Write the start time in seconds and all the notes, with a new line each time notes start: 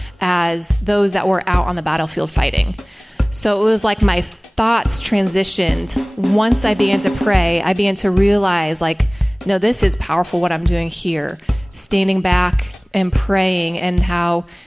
0.29 open hi-hat
0.51 closed hi-hat, cabasa
0.70 kick, closed hi-hat, cabasa
1.13 closed hi-hat, cabasa
1.33 closed hi-hat, cabasa
1.54 kick, cross-stick, closed hi-hat
1.76 cabasa
1.95 closed hi-hat, cabasa
2.17 closed hi-hat
2.36 kick, closed hi-hat, cabasa
2.58 kick
2.78 cross-stick, closed hi-hat, cabasa
3.00 closed hi-hat, cabasa
3.19 kick, cross-stick, closed hi-hat
3.61 open hi-hat
3.82 closed hi-hat, cabasa
4.03 kick, closed hi-hat, cabasa
4.44 closed hi-hat, cabasa
4.65 closed hi-hat, cabasa
4.85 kick, cross-stick, closed hi-hat
5.08 cabasa
5.27 cross-stick, closed hi-hat, cabasa
5.48 closed hi-hat
5.68 kick, snare, cabasa
5.96 snare
6.10 cabasa
6.24 snare
6.32 cabasa
6.52 kick, snare
6.65 snare
6.79 snare
6.93 snare
7.07 snare
7.16 cabasa
7.21 snare
7.34 kick, closed hi-hat, cabasa
7.76 closed hi-hat, cabasa
7.97 closed hi-hat, cabasa
8.17 kick, cross-stick, closed hi-hat
8.40 cabasa
8.58 closed hi-hat, cabasa
8.80 closed hi-hat
8.99 kick, closed hi-hat, cabasa
9.21 kick
9.41 cross-stick, closed hi-hat, cabasa
9.62 closed hi-hat, cabasa
9.83 kick, cross-stick, closed hi-hat
10.24 open hi-hat
10.46 closed hi-hat, cabasa
10.66 kick, closed hi-hat, cabasa
11.07 closed hi-hat, cabasa
11.29 closed hi-hat, cabasa
11.49 kick, cross-stick, closed hi-hat
11.71 cabasa
11.91 cross-stick, closed hi-hat, cabasa
12.13 closed hi-hat
12.32 kick, closed hi-hat, cabasa
12.53 kick
12.73 closed hi-hat, cabasa
12.96 closed hi-hat, cabasa
13.15 kick, cross-stick, closed hi-hat
13.56 open hi-hat
13.78 closed hi-hat, cabasa
13.98 kick, closed hi-hat, cabasa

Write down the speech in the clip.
as those that were out on the battlefield fighting. So it was like my thoughts transitioned. Once i began to pray i began to realize like no this is powerful what i'm doing here. Standing back and praying and how